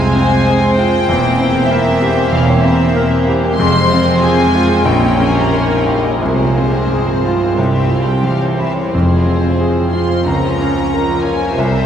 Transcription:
Already playing: C2 F2 C3 G#3 C4 F4 G#4 C5 G#5
0.12 C4 F4
0.29 C4
0.46 G#3 G#4
0.59 C4
0.75 F4 G5
0.92 C4
1.07 E1 E2 A#3 C4
1.22 C4
1.36 E4
1.40 C4
1.52 G4
1.68 A#3 C4 E4 A#4 E5
1.82 C4
1.97 A#3
2.01 G4
2.12 C4
2.28 E2 E4 F5
2.32 E1 E2
2.44 G4 C#5
2.61 C4 E4 E5
2.77 C4
2.94 A#3 A#4
3.09 C4
3.25 E4 G4
3.42 G4
3.56 F1 F2 G#3 C4 C5 C6
3.73 C4
3.89 F4
3.94 C4
4.05 G#4
4.18 F4 G#5
4.22 G#3 C4 G#4
4.37 C4
4.52 G#3 F4
4.67 C4
4.83 A#1 A#2 G3 A#3 C#4 A#4 G5
5.02 A#3
5.18 C#4
5.25 G#5
5.33 G4
5.41 A#5
5.49 C#4 D#4 A#4
5.54 C6
5.62 A#5
5.67 A#3 G#5
5.80 G5
5.85 G3 G4 F5
5.99 D#5
6.03 A#3
6.11 C#5
6.19 C2 C3 F3 G#3 C4 F4 G#4 C5
6.36 C4
6.55 C4 F4
6.72 C4
6.89 G2 G#3
6.94 G#4
7.06 C4
7.24 F4
7.40 C4
7.56 C2 C3 G3 E4 G4 C#5
7.73 C4 E5
7.89 G3 C4 E4 F5
8.07 C4 G5
8.23 E3 G3 G4 F5
8.40 C4 C#5
8.58 E4 E5
8.77 C4 C#5
8.92 F1 F2 F3 G#3 F4 G#4 C5
9.09 C4
9.26 C4 F4
9.43 C4
9.58 G#3 G#4
9.77 C4
9.93 F4 C6
10.10 C4
10.23 C#2 C#3 A#3 C#4 F4 A#4 A#5
10.44 C#4
10.61 C#4 F4
10.78 C#4
10.92 A#3 A#4
11.09 C#4
11.23 F4 G#5
11.40 C#4
11.55 C2 C3 G3 C4 G4 C5 E5
11.73 C4

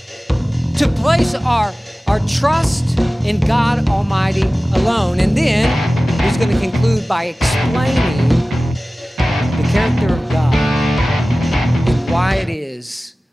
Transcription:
0.07 open hi-hat
0.30 E1, kick, open hi-hat
0.42 G1
0.52 E1, open hi-hat
0.64 E1
0.75 E1, open hi-hat
0.85 E1, kick
0.96 E1, open hi-hat
1.08 E1
1.19 kick, snare, open hi-hat
1.41 E1, open hi-hat
1.63 open hi-hat
1.86 open hi-hat
2.08 E1, kick, open hi-hat
2.19 G1
2.31 E1, open hi-hat
2.41 E1
2.53 E1, open hi-hat
2.63 E1, kick
2.76 E1, open hi-hat
2.87 E1
2.97 kick, snare, open hi-hat
3.20 E1, open hi-hat
3.42 D2, kick, open hi-hat
3.65 open hi-hat
3.86 E1, kick, open hi-hat
3.97 G1
4.08 E1, open hi-hat
4.19 E1
4.30 E1, open hi-hat
4.42 E1, kick
4.53 E1, open hi-hat
4.63 E1
4.75 kick, snare, open hi-hat
4.97 E1, open hi-hat
5.20 D2, kick, open hi-hat
5.43 open hi-hat
5.63 E1 E2 B2, kick, open hi-hat
5.74 G1 G2 D3
5.85 E1 E2 B2, open hi-hat
5.96 E1 E2 B2
6.07 E1 E2 B2, open hi-hat
6.19 E1 E2 B2, kick
6.29 E1 E2 B2, open hi-hat
6.40 E1 E2 B2
6.52 kick, snare, open hi-hat
6.73 E1 E2 B2, open hi-hat
6.96 open hi-hat
7.19 open hi-hat
7.41 E1 E2 B2, kick, open hi-hat
7.52 G1 G2 D3
7.62 E1 E2 B2, open hi-hat
7.74 E1 E2 B2
7.85 E1 E2 B2, open hi-hat
7.97 E1 E2 B2, kick
8.07 E1 E2 B2, open hi-hat
8.18 E1 E2 B2
8.30 kick, snare, open hi-hat
8.52 E1 E2 B2, open hi-hat
8.75 open hi-hat
8.97 open hi-hat
9.19 E1 E2 B2, kick, open hi-hat
9.29 G1 G2 D3
9.41 E1 E2 B2, open hi-hat
9.51 E1 E2 B2
9.63 E1 E2 B2, open hi-hat
9.75 E1 E2 B2, kick
9.85 E1 E2 B2, open hi-hat
9.97 E1 E2 B2
10.09 kick, snare, open hi-hat
10.30 E1 E2 B2, open hi-hat
10.52 D2 D3 A3 D4, kick, open hi-hat
10.76 open hi-hat
10.97 E1 E2 B2, kick, open hi-hat
11.08 G1 G2 D3
11.19 E1 E2 B2, open hi-hat
11.30 E1 E2 B2
11.41 E1 E2 B2, open hi-hat
11.52 E1 E2 B2, kick
11.64 E1 E2 B2, open hi-hat
11.75 E1 E2 B2
11.87 kick, snare, open hi-hat
12.08 E1 E2 B2, open hi-hat
12.31 kick, crash

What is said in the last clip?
to place our, our trust in God Almighty alone. And then he's going to conclude by explaining the character of God and why it is